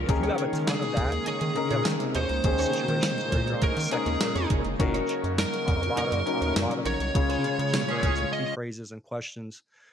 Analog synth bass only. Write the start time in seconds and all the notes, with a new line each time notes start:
0.09 D#2
0.53 D#3
0.97 D#2
1.27 D#3
1.42 D#3
1.71 A#2
1.86 D#3
2.15 D#2
2.30 C#2
2.44 D#2
2.89 D#3
3.32 A#2
3.62 D#3
3.77 D#3
4.06 D#2
4.35 F2
4.50 F#1
4.65 F1
4.80 F#1
5.24 F#2
5.68 F2
5.97 F#2
6.12 F#2
6.42 D#2
6.56 F#2
6.85 A#1
7.00 C2
7.15 C#2
7.59 C#3
8.03 C#2